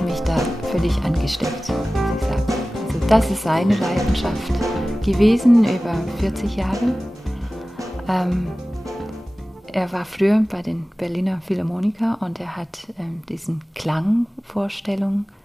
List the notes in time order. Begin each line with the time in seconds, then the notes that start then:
0.00 A3 F4 C5
0.09 D3 A3 C4, muted hollow-body jazz guitar stroke, closed hi-hat
0.24 A3 C4, muted slap bass stroke, muted hollow-body jazz guitar stroke, kick, snare, closed hi-hat
0.36 A3 C4 D4 F4 C5, snare, tambourine
0.51 A#2, muted hollow-body jazz guitar stroke, closed hi-hat
0.63 A3 C4 D4 F4 C5, muted slap bass stroke, snare, closed hi-hat, tambourine
0.78 A1, muted hollow-body jazz guitar stroke, kick, closed hi-hat
0.89 C2 A#2, muted hollow-body jazz guitar stroke, kick, closed hi-hat, tambourine
1.04 D3 A3 C4, closed hi-hat
1.15 A3 C4 D4 F4 D5, kick, closed hi-hat, tambourine
1.30 muted hollow-body jazz guitar stroke, snare, closed hi-hat
1.42 muted hollow-body jazz guitar stroke, snare, tambourine
1.69 A#1 D3 A3 C4 D4 F4 D5, open hi-hat, tambourine
1.83 G#1, muted hollow-body jazz guitar stroke, snare, closed hi-hat
1.94 A1 A2 G4, muted hollow-body jazz guitar stroke, kick, closed hi-hat
2.10 A3 C#4 G4 C5, closed hi-hat
2.21 C#3 G3 C4, kick, closed hi-hat
2.36 G3 C4, muted slap bass stroke, muted hollow-body jazz guitar stroke, kick, closed hi-hat
2.47 G3 A3 C4 C#4 G4 C#5, snare, tambourine
2.62 A2, muted hollow-body jazz guitar stroke, closed hi-hat
2.74 G3 A3 C4 C#4 G4 C5, muted slap bass stroke, closed hi-hat, tambourine
2.89 C#2, muted hollow-body jazz guitar stroke, snare, closed hi-hat
3.01 A1 A2 A3 C#4 G4 C5, kick, closed hi-hat, tambourine
3.15 C#3 G3 C4, kick, snare
3.27 G3 C4, muted hollow-body jazz guitar stroke, closed hi-hat, tambourine
3.43 A3 C#4 G4 C5, closed hi-hat
3.53 A2 A3 C#4 G4 C5, tambourine
3.69 A2, snare
3.80 C#3 G3 C4, muted hollow-body jazz guitar stroke, snare, tambourine
3.95 C#2 G3 A3 C4 C#4 G4 C5, snare
4.07 D2 D3, muted hollow-body jazz guitar stroke, kick, crash
4.21 C4 F4 G4 A4 D5, closed hi-hat
4.32 F3 C4, muted hollow-body jazz guitar stroke, closed hi-hat
4.48 C2 F4, muted hollow-body jazz guitar stroke, kick, snare, closed hi-hat
4.59 C4 F4 A4 D5, snare
4.74 D2 E3 F3 C4, muted hollow-body jazz guitar stroke
4.86 C4 F4 A4 D5, closed hi-hat
5.01 D3, muted hollow-body jazz guitar stroke, kick, closed hi-hat
5.11 C2 D3 F4, muted hollow-body jazz guitar stroke, kick, closed hi-hat
5.27 G4, closed hi-hat
5.39 E3 F3 C4 F4 A4 E5, closed hi-hat
5.54 F3 C4 A4, muted hollow-body jazz guitar stroke, snare, closed hi-hat
5.66 muted hollow-body jazz guitar stroke, snare
5.80 E3 F3 C4 F4, closed hi-hat
5.92 C2 D3 C4 F4 A4 E5, snare, open hi-hat
6.06 C#2 E3 F3 C4, muted hollow-body jazz guitar stroke, snare, closed hi-hat
6.18 D2 D3, muted hollow-body jazz guitar stroke, kick, closed hi-hat
6.34 C4 F4 A4 D5, closed hi-hat
6.45 F3 C4, muted hollow-body jazz guitar stroke, kick, closed hi-hat
6.60 C2, muted hollow-body jazz guitar stroke, kick, closed hi-hat
6.72 C4 F4 A4 E5, snare
6.87 D2 E3 F3 C4, muted hollow-body jazz guitar stroke, closed hi-hat
6.99 C4 F4 A4 D5, closed hi-hat
7.13 D3, muted hollow-body jazz guitar stroke, snare, closed hi-hat
7.25 C2 D3, muted hollow-body jazz guitar stroke, kick, closed hi-hat
7.41 kick, snare, closed hi-hat
7.51 E3 F3 C4 F4 A4 D5, closed hi-hat
7.67 F3 C4, closed hi-hat
7.78 C4 F4 A4 D5, snare
7.93 E3 F3 C4, kick, closed hi-hat
8.05 D3, muted hollow-body jazz guitar stroke, open hi-hat
8.19 E3 F3 C4 F4 A4 D5, closed hi-hat
8.31 D2 D3, muted hollow-body jazz guitar stroke, kick, closed hi-hat
8.45 C4 F4 G4 A4 D5, closed hi-hat
8.58 F3 C4, muted hollow-body jazz guitar stroke, closed hi-hat
8.73 C2 F4, muted hollow-body jazz guitar stroke, kick, snare, closed hi-hat
8.84 C4 F4 A4 D5, muted slap bass stroke, snare
8.99 D2 E3 F3 C4, muted hollow-body jazz guitar stroke, closed hi-hat
9.12 C4 F4 A4 D5, snare, closed hi-hat
9.26 D3, muted hollow-body jazz guitar stroke, kick, closed hi-hat
9.38 C2 D3 F4, muted hollow-body jazz guitar stroke, kick, closed hi-hat
9.53 A4, closed hi-hat
9.63 E3 F3 C4 F4 A4 E5, closed hi-hat
9.78 F3 C4 G4, muted hollow-body jazz guitar stroke, snare, closed hi-hat
9.91 muted hollow-body jazz guitar stroke, snare
10.05 E3 F3 C4 F4, closed hi-hat
10.17 C2 D3 C4 F4 A4 E5, open hi-hat
10.32 C#2 E3 F3 C4, muted hollow-body jazz guitar stroke, snare, closed hi-hat
10.44 D2 D3, muted hollow-body jazz guitar stroke, kick, closed hi-hat
10.60 C4 F4 A4 D5, closed hi-hat
10.70 F3 C4, muted hollow-body jazz guitar stroke, kick, closed hi-hat
10.86 C2, muted hollow-body jazz guitar stroke, kick, closed hi-hat
10.97 C4 F4 A4 E5, muted slap bass stroke, snare
11.12 F2 E3 F3 C4, muted hollow-body jazz guitar stroke, closed hi-hat
11.25 C4 F4 A4 D5, closed hi-hat
11.39 D3, muted hollow-body jazz guitar stroke, snare, closed hi-hat
11.50 D2 D3, muted hollow-body jazz guitar stroke, kick, closed hi-hat
11.65 kick, snare, closed hi-hat
11.76 E3 F3 C4 F4 A4 D5, closed hi-hat
11.92 F3 C4, muted hollow-body jazz guitar stroke, snare, closed hi-hat
12.03 C4 F4 A4 D5, snare
12.18 D3 E3 F3 C4, kick, closed hi-hat
12.30 D3, muted hollow-body jazz guitar stroke, open hi-hat
12.44 C#2 E3 F3 C4 F4 A4 D5, closed hi-hat